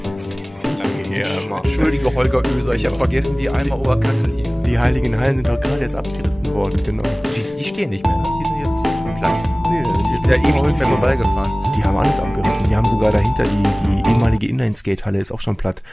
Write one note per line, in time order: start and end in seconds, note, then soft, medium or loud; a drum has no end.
0.00 0.04 G2 medium
0.00 0.65 D3 medium
0.00 0.64 D4 medium
0.04 0.23 G2 loud
0.04 closed hi-hat medium
0.25 0.83 G2 medium
0.25 closed hi-hat soft
0.31 closed hi-hat medium
0.38 closed hi-hat medium
0.45 closed hi-hat medium
0.64 1.65 D4 medium
0.64 snare medium
0.64 closed hi-hat medium
0.85 1.03 G2 medium
0.85 snare loud
0.85 closed hi-hat medium
1.05 1.65 G2 medium
1.05 closed hi-hat medium
1.25 1.65 D3 medium
1.25 closed hi-hat medium
1.30 closed hi-hat medium
1.35 closed hi-hat medium
1.40 closed hi-hat soft
1.65 2.22 A1 loud
1.65 1.83 C#3 loud
1.65 kick loud
1.65 closed hi-hat medium
1.85 2.43 C#3 medium
1.85 closed hi-hat medium
2.05 closed hi-hat medium
2.24 3.01 A1 loud
2.24 3.25 C#5 medium
2.24 kick loud
2.24 closed hi-hat medium
2.44 2.63 C#3 medium
2.44 snare loud
2.44 closed hi-hat medium
2.65 3.23 C#3 medium
2.84 3.85 E3 medium
2.84 closed hi-hat medium
2.90 closed hi-hat medium
2.95 closed hi-hat medium
3.00 closed hi-hat soft
3.04 3.53 A1 loud
3.04 kick loud
3.04 closed hi-hat medium
3.24 3.43 C#3 loud
3.24 closed hi-hat medium
3.44 4.03 C#3 medium
3.44 closed hi-hat soft
3.50 closed hi-hat medium
3.54 3.83 A1 loud
3.54 kick medium
3.54 closed hi-hat medium
3.60 closed hi-hat medium
3.64 closed hi-hat medium
3.85 4.23 A2 loud
3.85 4.85 C#5 medium
3.85 kick loud
3.85 closed hi-hat medium
4.05 4.23 C#3 medium
4.05 snare loud
4.05 closed hi-hat medium
4.24 4.63 A1 loud
4.24 4.85 C#3 medium
4.24 kick loud
4.24 closed hi-hat medium
4.45 4.85 E3 medium
4.45 closed hi-hat medium
4.64 4.84 A1 loud
4.64 kick loud
4.84 5.26 G1 loud
4.84 5.03 D3 loud
4.84 kick loud
4.84 closed hi-hat medium
5.04 5.63 D3 medium
5.04 closed hi-hat medium
5.25 5.36 D3 loud
5.25 closed hi-hat medium
5.35 5.44 G1 loud
5.45 6.21 G1 loud
5.45 6.45 D5 medium
5.45 kick loud
5.45 closed hi-hat medium
5.64 5.83 D3 loud
5.64 snare loud
5.64 closed hi-hat medium
5.85 6.43 D3 medium
6.05 7.05 G3 medium
6.05 closed hi-hat medium
6.10 closed hi-hat medium
6.15 closed hi-hat medium
6.20 closed hi-hat soft
6.24 6.73 G1 loud
6.24 kick loud
6.24 closed hi-hat medium
6.45 6.63 D3 loud
6.45 closed hi-hat medium
6.64 7.23 D3 medium
6.64 closed hi-hat soft
6.71 7.23 G1 loud
6.71 kick medium
6.71 closed hi-hat medium
6.78 closed hi-hat medium
6.85 closed hi-hat medium
7.04 8.04 D5 medium
7.04 snare medium
7.04 closed hi-hat medium
7.24 7.43 D3 medium
7.24 snare loud
7.24 closed hi-hat medium
7.44 8.04 D3 medium
7.44 closed hi-hat medium
7.64 8.04 G3 medium
7.64 closed hi-hat medium
7.69 closed hi-hat medium
7.75 closed hi-hat medium
7.80 closed hi-hat soft
8.04 8.62 D1 loud
8.04 8.23 E3 loud
8.04 8.23 A5 loud
8.04 kick loud
8.04 closed hi-hat medium
8.24 8.83 E3 medium
8.24 8.43 A#5 medium
8.24 closed hi-hat medium
8.45 8.82 A5 medium
8.45 closed hi-hat medium
8.65 9.41 D1 loud
8.65 9.65 E4 loud
8.65 kick loud
8.65 closed hi-hat medium
8.84 9.03 E3 medium
8.84 9.22 G5 medium
8.84 snare loud
8.84 closed hi-hat medium
9.05 9.13 F2 medium
9.05 9.13 A2 medium
9.05 9.13 E3 medium
9.05 9.63 E3 medium
9.24 9.53 F2 loud
9.24 9.53 A2 loud
9.24 9.53 E3 loud
9.24 10.25 F3 medium
9.24 9.62 A5 loud
9.24 closed hi-hat medium
9.30 closed hi-hat medium
9.35 closed hi-hat medium
9.40 closed hi-hat soft
9.44 9.93 D1 loud
9.44 kick loud
9.44 closed hi-hat medium
9.65 9.83 E3 loud
9.65 9.83 A5 loud
9.65 closed hi-hat medium
9.84 10.43 E3 medium
9.84 10.03 A#5 medium
9.84 closed hi-hat soft
9.90 closed hi-hat medium
9.95 10.23 D1 loud
9.95 kick medium
9.95 closed hi-hat medium
9.99 closed hi-hat medium
10.05 10.42 A5 medium
10.05 closed hi-hat medium
10.24 10.63 D2 loud
10.24 11.25 E4 medium
10.24 kick loud
10.24 closed hi-hat medium
10.44 10.63 E3 medium
10.44 10.82 G5 medium
10.44 snare loud
10.44 closed hi-hat medium
10.64 11.03 D1 loud
10.64 10.73 F2 medium
10.64 10.73 A2 medium
10.64 10.73 E3 medium
10.64 11.25 E3 medium
10.64 kick loud
10.64 closed hi-hat medium
10.84 11.13 F2 loud
10.84 11.13 A2 loud
10.84 11.13 E3 loud
10.84 11.25 F3 medium
10.84 11.22 A5 medium
10.84 closed hi-hat medium
11.04 11.24 D1 loud
11.04 kick loud
11.24 11.66 G1 loud
11.24 11.43 G2 loud
11.24 11.43 A5 loud
11.24 kick loud
11.24 closed hi-hat medium
11.44 12.03 G2 medium
11.44 11.63 A#5 medium
11.44 closed hi-hat medium
11.64 11.76 D3 loud
11.64 12.02 A5 medium
11.64 closed hi-hat medium
11.74 11.84 G1 loud
11.85 12.61 G1 loud
11.85 12.85 D4 loud
11.85 kick loud
11.85 closed hi-hat medium
12.04 12.23 G2 medium
12.04 12.42 G5 medium
12.04 snare loud
12.04 closed hi-hat medium
12.25 12.83 G2 medium
12.25 12.33 G2 medium
12.25 12.33 A#2 medium
12.25 12.33 D3 loud
12.44 12.73 G2 loud
12.44 12.73 A#2 medium
12.44 12.73 D3 loud
12.44 13.45 D3 medium
12.44 12.82 A5 medium
12.44 closed hi-hat medium
12.50 closed hi-hat medium
12.55 closed hi-hat medium
12.60 closed hi-hat soft
12.64 13.12 G1 loud
12.64 kick loud
12.64 closed hi-hat medium
12.84 13.03 G2 loud
12.84 13.03 A5 loud
12.84 closed hi-hat medium
13.04 13.63 G2 medium
13.04 13.23 A#5 medium
13.04 closed hi-hat soft
13.11 13.82 G1 loud
13.11 kick medium
13.11 closed hi-hat medium
13.18 closed hi-hat medium
13.24 13.62 A5 medium
13.24 closed hi-hat medium
13.44 14.38 D4 medium
13.44 snare medium
13.44 closed hi-hat medium
13.65 13.83 G2 medium
13.65 14.02 G5 medium
13.65 snare loud
13.65 closed hi-hat medium
13.85 14.16 G1 loud
13.85 13.93 G2 medium
13.85 14.38 G2 medium
13.85 13.93 A#2 medium
13.85 13.93 D3 medium
13.85 kick loud
13.85 closed hi-hat medium
14.04 14.33 G2 loud
14.04 14.33 A#2 loud
14.04 14.33 D3 loud
14.04 14.38 D3 medium
14.04 14.38 A5 medium
14.04 closed hi-hat medium
14.10 closed hi-hat medium
14.15 14.24 D3 loud
14.15 closed hi-hat medium
14.20 closed hi-hat soft
14.25 14.38 G1 loud
14.25 kick loud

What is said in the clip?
Das ist so lange her. Immer. Entschuldige, Holger Öser, ich Genau. habe vergessen, wie Alma Oberkassel hieß. Die Heiligen Hallen sind doch gerade jetzt abgerissen worden, genau. Die, die stehen nicht mehr, ne? Die sind jetzt platt. Nee, da sind Ich jetzt bin da ewig nicht mehr vorbeigefahren. Die haben alles abgerissen. Die haben sogar dahinter die, die ehemalige Inline-Skate-Halle ist auch schon platt.